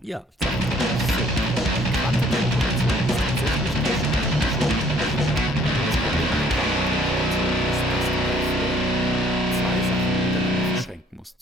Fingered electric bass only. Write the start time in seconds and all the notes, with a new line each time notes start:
0.43 B0
0.52 B0
0.62 B0
0.71 B0
0.80 A1
0.90 B0
0.99 B0
1.08 B0
1.17 B0
1.27 B0
1.37 A1
1.48 B0
1.57 B0
1.66 F#1
1.75 B0
1.84 B0
1.94 B0
2.04 B0
2.13 B0
2.21 B0
2.31 A1
2.42 B0
2.51 B0
2.61 B0
2.70 B0
2.80 B0
2.90 A1
2.99 B0
3.08 B0
3.19 F#1
3.27 B0
3.37 B0
3.48 D1
3.57 D1
3.66 D1
3.74 D1
3.85 B1
3.94 D1
4.04 D1
4.14 D1
4.22 D1
4.32 D1
4.42 B0
4.51 D1
4.60 D1
4.71 A1
4.79 D1
4.89 D1
4.99 D1
5.08 D1
5.17 D1
5.27 D1
5.37 B1
5.46 D1
5.55 D1
5.65 D1
5.74 G1
5.84 A1
5.94 E1
6.03 D1
6.13 E1
6.23 E1
6.31 D1
6.50 B0